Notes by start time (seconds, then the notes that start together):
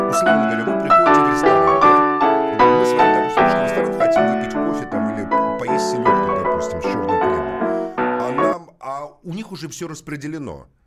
Already playing: E4 D6
0.13 E5 E6
0.26 A2 C#4 F#5 F#6
0.67 G3 C#4 E4
0.90 E5 E6
1.06 D3 F#4 D5 A5 D6
1.43 E3 G4
1.67 C#5 C#6
1.81 D3 F#4 D5 A5 D6
2.21 C#3 E4 A4 F#5 A5
2.59 B2 D#4 B4 F#5 B5
2.98 F#3 A3 D#4 A4 F#5 A5
3.37 E2 G3 G4 E5 G5
3.77 E3 G3 B3
4.00 E4 E5
4.16 A2 F#4 D5 F#5
4.54 D3 A3 D4
4.92 A2 C#4
5.31 E3 A3 C#4 B4 B5
5.67 D2 F#3 A4 A5
6.05 E2 G3 B4 B5
6.29 C#5 C#6
6.44 F#2 A3 B4 B5
6.84 G2 B3
7.08 A4 A5
7.21 F#1 F#2 F#4 F#5
7.60 F#3 A#3 E4
7.97 B1 B2
8.38 F#3 A3 D#4 C#5 C#6